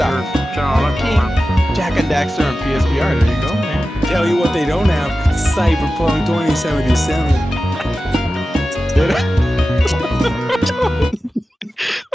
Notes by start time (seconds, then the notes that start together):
Already playing: F#2 F#3 A#3 C#4 A#4 F5
0.04 F#2
0.14 snare, ride
0.18 F#5
0.33 C#2 F#2 C#3 F#3 A#3 C#4 C#5, snare, ride
0.54 F#1 F#3 A#3 C#4 G#4, ride
0.75 C#2 F#2 C#3 F#3 A#3 C#4 B4, kick, snare, ride
0.79 D#5
0.95 F#1 F#3 A#3 C#4 C#5, ride
1.01 F5
1.16 F#1 F#2 C#3 F#3 A#3 C#4, kick, ride
1.21 F#5
1.36 F#3 A#3 C#4 D#5, kick, snare, ride
1.40 A#5
1.49 F#2
1.57 C#3 F#3 A#3 C#4 C#5, kick, snare, ride
1.69 A#1
1.77 F#3 A#3 C#4 B4, snare, ride
1.89 F#1 D#5
1.98 A#4, snare, ride
2.03 F#5
2.10 F#2
2.18 ride
2.38 C#2 F#2 C#3 F#3 A#3 C#4 C#5, snare, ride
2.44 D#5
2.59 F#1 A#3 C#4 G#4, ride
2.63 F#3
2.80 C#2 F#2 C#3 F#3 A#3 C#4 B4, kick, ride
2.85 A#4
3.01 D#2 F#3 A#3 C#4 C#5, ride
3.21 G#1 G#2 D#3 G#3 B3 D#4, kick, crash
3.28 D#5
3.42 G#3 B3 D#4 D#5, snare, ride
3.53 G#2
3.62 D#3 G#3 B3 D#4 C#5, snare, ride
3.73 C#2
3.82 D#4 B4, ride
3.87 G#3 B3
3.95 G#1
4.02 A#4, snare, ride
4.08 F5
4.15 G#2
4.23 ride
4.28 F#5
4.43 D#2 G#2 D#3 G#3 B4, snare, ride
4.47 B3 D#4
4.65 G#1 G#3 B3 D#4 G#4, snare, ride
4.84 D#2 G#2 D#3 G#3 B4, kick, ride
4.88 B3 D#4 D#5
5.04 G#1 B3 D#4 C#5, ride
5.08 G#3 F5
5.25 G#1 G#2 D#3 G#3, kick, ride
5.29 B3 D#4 F#5
5.45 G#3 B3 D#4 D#5, kick, ride
5.54 B5
5.59 G#2
5.66 D#3 G#3 B3 D#4 C#5, kick, ride
5.72 G#5
5.79 C#2
5.87 G#3 B3 D#4 B4, ride
6.00 G#1
6.07 A#4, snare, ride
6.12 F#5
6.19 G#2
6.28 ride
6.33 F5
6.47 D#2 G#2 D#3 B4, snare, ride
6.51 G#3 B3 D#4 D#5
6.67 G#1 D#4 G#4, ride
6.71 G#3 B3
6.88 D#2 G#2 D#3 G#3 B3 D#4 B4, kick, snare, ride
6.95 F#5
7.08 C#2 B3 D#4 C#5, ride
7.13 G#3
7.29 F#1 F#2 C#3, kick, crash
7.33 F#3 A#3 C#4 G#5
7.51 A#3 C#4 D#5, snare, ride
7.56 F#3 A#5
7.63 F#2
7.72 C#3 F#3 A#3 C#4 C#5 D#5, snare, ride
7.85 A#1
7.93 F#3 A#3 C#4 B4, snare, ride
7.97 F#5
8.05 F#1
8.13 A#4, snare, ride
8.18 F5
8.25 F#2
8.34 D#5, ride
8.54 C#2 F#2 C#3 F#3 A#3 C#5, snare, ride
8.58 C#4 C#5
8.75 F#1 F#3 A#3 C#4 G#4, snare, ride
8.95 C#2 F#2 C#3 F#3 A#3 C#4 B4, kick, ride
9.00 A#4
9.16 F#2 A#3 C#4 C#5, ride
9.20 F#3
9.37 B1 B2 F#3 B3 D#4, kick, ride
9.41 C#5
9.58 F#3 B3 D#4 D#5, kick, snare, ride
9.69 B2
9.78 B2 F#3 B3 B4 C#5, kick, ride
9.82 D#4
9.90 D#2
9.99 F#3 B3 D#4 B4 D#5, snare, ride
10.11 B1
10.19 A#4, snare, ride
10.25 A#4
10.31 B2
10.41 ride
10.60 F#2 B2 F#3 B3 D#4 B4, snare, ride
10.65 B4
10.82 D#2 F#3 B3 D#4 A#4, snare, ride
11.01 C#2 B2 F#3 B3 D#4 B4, kick, snare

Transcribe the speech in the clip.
I you're shit luck for a while. Fucking Jak and Daxter on PSVR. There you go, man. Tell you what they don't have: Cyberpunk 2077. Dude, that